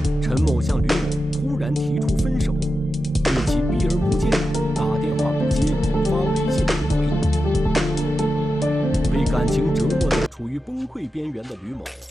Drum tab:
HH |x-----x-x---x---x---x---x-------|x-----x-x---x---x-----x-x-x-----|x-----x-x---x---x---x---x-------|x-----xxxx--x---x-----x---x-----|
CP |----------------x---------------|----------------------------x---|----------------x---------------|----------------------------x---|
SD |----------------o---------------|----------------------------o-o-|----------------o---------------|----------------------------o---|

HH |x-----x-x---x---x---x---x-------|x-----x-x---x---x-----x-x-x-----|
CP |----------------x---------------|----------------------------x---|
SD |----------------o---------------|----------------------------o-o-|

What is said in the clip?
陈某向吕某突然提出分手，对其避而不见，打电话不接，发微信不回。被感情折磨的处于崩溃边缘的吕某。